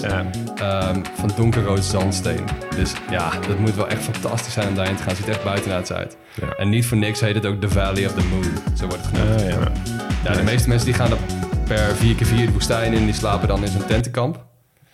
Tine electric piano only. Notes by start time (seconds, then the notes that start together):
0.09 G#3 A#3 C#4 D#4
0.47 G#3 A#3 C#4 G#4
0.81 G#3 A#3 C#4 D#4
1.18 G#3 A#3 C#4 G#4
1.52 G#3 A#3 C#4 D#4
2.00 G#3 A#3 C#4 D#4
2.37 G#3 A#3 C#4 G#4
2.71 G#3 A#3 C#4 D#4
3.08 G#3 A#3 C#4 G#4
3.42 G#3 A#3 C#4 D#4
3.90 F#3 A3 B3 E4
4.27 F#3 A3 B3 A4
4.61 F#3 A3 B3 E4
4.85 F#3 A3 B3 E4
5.22 F#3 A3 B3 A4
5.57 F#3 A3 B3 E4
7.71 G#3 A#3 C#4 D#4
8.08 G#3 A#3 C#4 G#4
8.42 G#3 A#3 C#4 D#4
8.79 G#3 A#3 C#4 G#4
9.14 G#3 A#3 C#4 D#4
9.62 G#3 A#3 C#4 D#4
9.99 G#3 A#3 C#4 G#4
10.34 G#3 A#3 C#4 D#4
10.71 G#3 A#3 C#4 G#4
11.05 G#3 A#3 C#4 D#4
11.52 F#3 A3 B3 E4
11.89 F#3 A3 B3 A4
12.23 F#3 A3 B3 E4
12.61 F#3 A3 B3 A4
12.95 F#3 A3 B3 E4
13.43 F#3 G#3 B3 D#4
13.80 F#3 G#3 B3 F#4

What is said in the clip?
Ja. Ehm, van donkerrood zandsteen. Dus ja, dat moet wel echt fantastisch zijn om daarin te gaan. Ziet echt buitenaards uit. Ja. En niet voor niks heet het ook The Valley of the Moon. Zo wordt het genoemd. Ah, ja. Ja, de meeste mensen die gaan er per vier keer vier de woestijn in. Die slapen dan in zo'n tentenkamp.